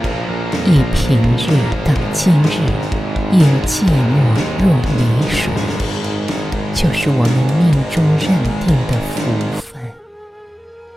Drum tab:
CC |x---x---x---x---|x---x---x---x---|x---x-----------|x---------------|
RD |----------------|----------------|----------------|--x-x-x-x-x-x-x-|
SD |----o-------o---|----o--o----o---|----o---oo-oo-oo|----o-------o---|
BD |o-----o-o-o---o-|o-----o-o-o---o-|o-----o-o-------|o-----o-o-------|

CC |----------------|
RD |x-x-x-x-x-x-x-x-|
SD |----o-------o---|
BD |o-----o-o-------|